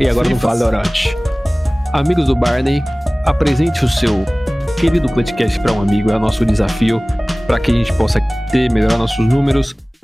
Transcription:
<<
  \new Staff \with { instrumentName = "Grand piano" } { \time 4/4 \key ees \minor \tempo 4 = 149 ees''8 ges''8 f''8. ees''8. bes'8 des''8 ees''8 | aes''8 ges''8 f''8. f''8. ges''8 f''8 ees''8 | des''8 ges''8 f''8. ees''8. ces''8 des''8 bes'8 | ees''8 ges''8 f''8. f''8. ges''8 f''8 ees''8 |
ees''8 ges''8 f''8. ees''8. bes'8 des''8 ees''8 | aes''8 ges''8 f''8. f''8. ges''8 f''8 ees''8 | }
  \new Staff \with { instrumentName = "Synth keys" } { \time 4/4 \key ees \minor r1 | r1 | r1 | <ges ees' f'>1 |
r1 | r1 | }
  \new Staff \with { instrumentName = "808-style bass" } { \clef bass \time 4/4 \key ees \minor ees,,4 r8 ees,,8. f,,16 ees,,8 ees,,8 ees,8 | des,4. des,2 des,8 | des,4 f,16 des,16 des,4 des,8 des8 r8 | ees,,4 r8 ees,,2 des,,8 |
ees,,4 r8 ees,,8. f,,16 ees,,8 ees,,8 ees,8 | aes,,4. aes,,2 aes,,8 | }
  \new DrumStaff \with { instrumentName = "Drums" } \drummode { \time 4/4 <hh bd>8 <hc hh sn>8 hh8 <hh bd>8 <hc hh sn>8 <hh bd>8 <hh bd>8 <hho bd>8 | <hh bd>8 hh8 hh8 <hh bd>8 <hc hh sn>8 hh8 hh8 <hh bd>8 | <hh bd>8 <hc hh sn>8 hh8 <hh bd>8 <hc hh sn>8 <hh bd>8 <hh bd>16 bd16 <hho bd>16 sn16 | <hh bd>8 hh8 hh8 <hh bd>8 <hc hh sn>8 hh8 hh8 <hh bd>8 |
<hh bd>8 <hc hh sn>8 hh8 <hh bd>8 <hc hh sn>8 <hh bd>8 <hh bd>8 <hho bd>8 | <hh bd>8 hh8 hh8 <hh bd>8 <hc hh sn>8 hh8 hh8 <hh bd>8 | }
>>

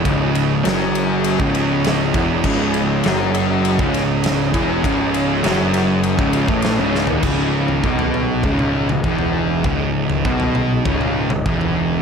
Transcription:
<<
  \new Staff \with { instrumentName = "Tonewheel organ" } { \time 4/4 \key cis \minor \tempo 4 = 100 <cis' gis' dis''>1~ | <cis' gis' dis''>1~ | <cis' gis' dis''>1 | <cis gis dis'>1~ |
<cis gis dis'>1 | }
  \new Staff \with { instrumentName = "Distorted electric guitar" } { \clef bass \time 4/4 \key cis \minor <cis, cis>4 <fis, fis>4~ <fis, fis>16 <cis, cis>4~ <cis, cis>16 <e, e>8 | <cis, cis>4 <fis, fis>4~ <fis, fis>16 <cis, cis>4~ <cis, cis>16 <e, e>8 | <cis, cis>4 <fis, fis>4~ <fis, fis>16 <cis, cis>8 <a, a>8 <cis, cis>8 <dis, dis>16 | <cis, cis>4 <b, b>4 <cis, cis>8. cis,16 <e, e>4 |
<cis, cis>4 <b, b>4 <cis, cis>8. cis,16 <e, e>4 | }
  \new Staff \with { instrumentName = "Distorted electric guitar" } { \clef bass \time 4/4 \key cis \minor <cis, cis>4 <fis, fis>4~ <fis, fis>16 <cis, cis>4~ <cis, cis>16 <e, e>8 | <cis, cis>4 <fis, fis>4~ <fis, fis>16 <cis, cis>4~ <cis, cis>16 <e, e>8 | <cis, cis>4 <fis, fis>4~ <fis, fis>16 <cis, cis>8 <a, a>8 <cis, cis>8 <dis, dis>16 | <cis, cis>4 <b, b>4 <cis, cis>8. cis,16 <e, e>4 |
<cis, cis>4 <b, b>4 <cis, cis>8. cis,16 <e, e>4 | }
  \new Staff \with { instrumentName = "Picked electric bass" } { \clef bass \time 4/4 \key cis \minor cis,,4 fis,,4~ fis,,16 cis,,4~ cis,,16 e,,8 | cis,,4 fis,,4~ fis,,16 cis,,4~ cis,,16 e,,8 | cis,,4 fis,,4~ fis,,16 cis,,8 a,,8 cis,,8 dis,,16 | cis,,4 b,,4 cis,,8. cis,,16 e,,4 |
cis,,4 b,,4 cis,,8. cis,,16 e,,4 | }
  \new DrumStaff \with { instrumentName = "Drums" } \drummode { \time 4/4 <bd cymr>8 cymr8 <cymr sn>8 cymr8 cymr16 bd16 cymr8 <cymr sn>8 <bd cymr>8 | <cymc bd>8 cymr8 <cymr sn>8 cymr8 cymr16 bd16 <cymr sn>8 <cymr sn>8 <bd cymr>8 | <bd cymr>8 cymr8 <cymr sn>8 <cymr sn>8 cymr16 bd16 cymr16 bd16 <cymr sn>8 sn16 tomfh16 | <cymc bd tomfh>8. tomfh16 bd16 tomfh16 toml8 <bd tomfh>16 toml8 <tomfh toml>16 bd16 tomfh8. |
<bd tomfh>8. tomfh16 bd16 tomfh16 toml8 <bd tomfh>16 toml8 <tomfh toml>16 bd16 tomfh8. | }
>>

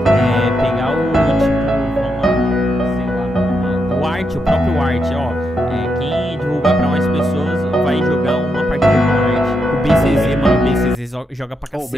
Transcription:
<<
  \new Staff \with { instrumentName = "Grand piano" } { \time 4/4 \key e \major \tempo 4 = 110 << { e''4 r4 e''4 r4 | dis''4 r2. | e''4 r2. | dis''4 r2. |
e''4 r4 e''4 dis''4 | } \\ { r8 b'8 e''8 b'8 r8 cis''8 e''8 cis''8 | r8 b'8 dis''8 b'8 dis''8 b'8 dis''8 b'8 | r8 b'8 e''8 b'8 e''8 b'8 e''8 b'8 | r8 b'8 dis''8 b'8 dis''8 b'8 dis''8 b'8 |
r8 b'8 e''8 b'8 r8 cis''8 r8 b'8 | } >> }
  \new Staff \with { instrumentName = "Grand piano" } { \clef bass \time 4/4 \key e \major gis,,16 b8 r4 r16 a,,16 cis'8 r4 r16 | b,,16 b8 r4 r16 fis,16 b8 r4 r16 | e,16 b8 r4 r16 b,16 b8 r4 r16 | fis,16 b8 r4 r16 fis16 b8 r4 r16 |
gis,,16 b8 r4 r16 a,,16 cis'8 r16 b,,16 b8 r16 | }
>>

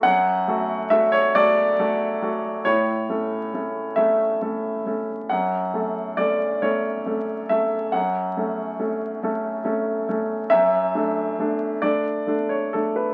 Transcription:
\new Staff \with { instrumentName = "Grand piano" } { \time 6/8 \key fis \minor \tempo 4. = 46 << { fis''4 e''16 cis''16 d''4. | cis''4. e''4. | fis''4 d''8 cis''4 e''8 | fis''4. r4. |
e''4. d''8. cis''16 a'16 b'16 | } \\ { fis,8 <a fis' a'>8 <a fis' a'>8 <a fis' a'>8 <a fis' a'>8 <a fis' a'>8 | a,8 <a cis' a'>8 <a cis' a'>8 <a cis' a'>8 <a cis' a'>8 <a cis' a'>8 | fis,8 <a cis' a'>8 <a cis' a'>8 <a cis' a'>8 <a cis' a'>8 <a cis' a'>8 | fis,8 <a cis' a'>8 <a cis' a'>8 <a cis' a'>8 <a cis' a'>8 <a cis' a'>8 |
fis,8 <a d' a'>8 <a d' a'>8 <a d' a'>8 <a d' a'>8 <a d'>8 | } >> }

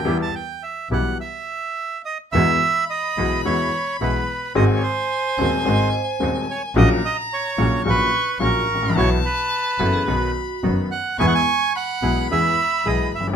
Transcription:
<<
  \new Staff \with { instrumentName = "Violin" } { \time 4/4 \key e \minor \tempo 4 = 108 r1 | \key e \major b''1 | gis''1 | ais''2 cis'''4 cis'''4 |
a''2 b''4. r8 | cis'''4 b''2. | }
  \new Staff \with { instrumentName = "Bandoneon" } { \time 4/4 \key e \minor g''16 a''16 g''8 e''8 fis''8 e''4. dis''8 | \key e \major e''4 dis''4 cis''4 b'4 | dis''16. cis''32 bis'2 r4 cis''8 | dis''8 dis''8 cis''4 b'4 ais'4 |
cis''8 b'2 r4 fis''8 | gis''32 fis''32 gis''8. fis''4 e''4 dis''8 e''8 | }
  \new Staff \with { instrumentName = "Vibraphone" } { \time 4/4 \key e \minor r1 | \key e \major r1 | r4. bis'8 dis''8 bis'8. r8. | r1 |
r4. a'16 gis'16 fis'4~ fis'16 r8. | r1 | }
  \new Staff \with { instrumentName = "Bandoneon" } { \time 4/4 \key e \minor <b e' g'>8 r4 <b e' g'>8 r2 | \key e \major <gis e' fis'>8 r4 <gis e' fis'>8 <gis e' fis'>8 r8 <gis e' fis'>8 r8 | <gis bis fis'>8 r4 <gis bis fis'>8 <gis bis fis'>8 r8 <gis bis fis'>8 r8 | <ais cis' fis'>8 r4 <ais cis' fis'>8 <ais cis' fis'>8 r8 <ais cis' fis'>8 r8 |
<b e' fis'>8 r4 <b e' fis'>8 <b dis' fis'>8 r8 <b dis' fis'>8 r8 | <b e' gis'>8 r4 <b e' gis'>8 <b e' gis'>8 r8 <b e' gis'>8 r8 | }
  \new Staff \with { instrumentName = "Upright piano" } { \clef bass \time 4/4 \key e \minor <e, e g b g'>8 r4 <b,, b, e g b g'>8 r2 | \key e \major <e, e gis b fis'>8 r4 <b,, b, e gis b fis'>8 <e, e gis b fis'>8 r8 <b,, b, e gis b fis'>8 r8 | <gis,, gis, dis gis bis fis'>8 r4 <dis,, dis, dis gis bis fis'>8 <gis,, gis, dis gis bis fis'>8 r8 <dis,, dis, dis gis bis fis'>8 r8 | <ais,, ais, cis fis ais fis'>8 r4 <ais,, ais, cis fis ais fis'>8 <ais,, ais, cis fis ais fis'>8 r8 <ais,, ais, cis fis ais fis'>8 r32 gis,,32 a,,32 ais,,32 |
<b,, b, e fis b fis'>8 r4 <fis,, fis, e fis b fis'>8 <b,, b, dis fis b fis'>8 r8 <fis,, fis, dis fis b fis'>8 r8 | <e, e gis b gis'>8 r4 <b,, b, e gis b gis'>8 <e, e gis b gis'>8 r8 <b,, b, e gis b gis'>8 r32 fis,,32 g,,32 r32 | }
  \new Staff \with { instrumentName = "Double bass" } { \clef bass \time 4/4 \key e \minor e,8 r4 b,,8 r2 | \key e \major e,8 r4 b,,8 e,8 r8 b,,8 r8 | gis,,8 r4 dis,8 gis,,8 r8 dis,8 r8 | ais,,8 r4 ais,,8 ais,,8 r8 ais,,8 a,,8 |
b,,8 r4 fis,,8 b,,8 r8 fis,,8 r8 | e,8 r4 b,,8 e,8 r8 b,,8 g,,8 | }
>>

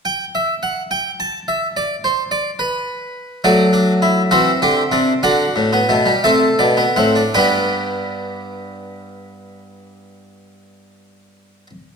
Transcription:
<<
  \new Staff \with { instrumentName = "Harpsichord" } { \time 6/8 \key g \major \tempo 4. = 63 << { g''8 e''8 fis''8 g''8 a''8 e''8 | d''8 c''8 d''8 b'4. | d''4. e''4. | fis''4. e''8 d''8 fis''8 |
<g b g''>2.~ | <g b g''>2. | } \\ { r2. | r2. | fis'8 d'8 e'8 fis'8 g'8 d'8 | fis'4. a'4. |
b'2.~ | b'2. | } >> }
  \new Staff \with { instrumentName = "Harpsichord" } { \clef bass \time 6/8 \key g \major << { r2. | r2. | a4. c'4. | d'8. b16 a16 g16 a8. b16 c'16 d'16 |
d'2.~ | d'2. | } \\ { r2. | r2. | fis4. e8 d8 c8 | d8 a,8 b,8 c8 b,8 a,8 |
g,2.~ | g,2. | } >> }
>>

